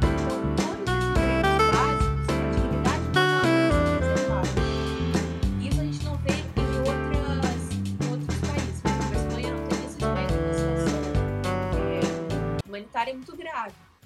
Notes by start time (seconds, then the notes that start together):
0.02 D2 G3 A3 C4 E4, kick, closed hi-hat
0.17 snare
0.29 closed hi-hat
0.44 D2
0.57 snare, closed hi-hat
0.73 muted fingered electric bass stroke
0.86 B1 F#4, closed hi-hat
1.01 closed hi-hat
1.15 C2 G3 A3 B3 E4, kick, closed hi-hat
1.22 C4
1.43 D2 G4, closed hi-hat
1.59 A4, closed hi-hat
1.72 C2 A4, snare, closed hi-hat
2.00 C#2, kick, closed hi-hat
2.28 D2 G3 A3 C4 E4, closed hi-hat
2.57 kick, closed hi-hat
2.71 D2
2.85 E1, snare, closed hi-hat
3.13 D3 F#4, closed hi-hat
3.29 closed hi-hat
3.42 C3 G3 A3 C4 E4, closed hi-hat
3.70 E2 D4, kick, closed hi-hat
3.86 closed hi-hat
3.99 E2 C4
4.15 snare
4.28 D2
4.42 C2, snare
4.57 D2 A3 C4 G4, kick, crash
4.86 closed hi-hat
5.00 E2
5.14 snare, closed hi-hat
5.42 G2, kick, closed hi-hat
5.71 D3, kick, closed hi-hat
6.00 E1, closed hi-hat
6.29 snare, closed hi-hat
6.56 C#2 A3 C4 G4, kick, open hi-hat
6.72 closed hi-hat
6.85 D2 A3 C4 G4, closed hi-hat
7.14 kick, closed hi-hat
7.28 E2
7.42 snare, closed hi-hat
7.70 G2, closed hi-hat
7.85 closed hi-hat
7.99 D3, snare
8.28 E1, snare
8.43 snare
8.57 snare
8.85 C#2 A3 C4 A4, snare
9.00 snare
9.14 D2 A3 D4 F#4, kick, closed hi-hat
9.29 snare
9.43 A3 D4 E4, closed hi-hat
9.70 snare, closed hi-hat
10.00 C#2 A3 D4 F#4, closed hi-hat
10.15 F#3
10.29 D2 E3, kick, closed hi-hat
10.57 C#2, closed hi-hat
10.85 D2 D3, snare, closed hi-hat
11.02 snare
11.15 G1 B3 D4 G4, kick, closed hi-hat
11.44 F#3, closed hi-hat
11.72 E3 B3 D4 F#4, kick, closed hi-hat
11.79 G4
12.01 snare, closed hi-hat
12.29 A1 D3 B3 D4 G4, closed hi-hat
12.58 G1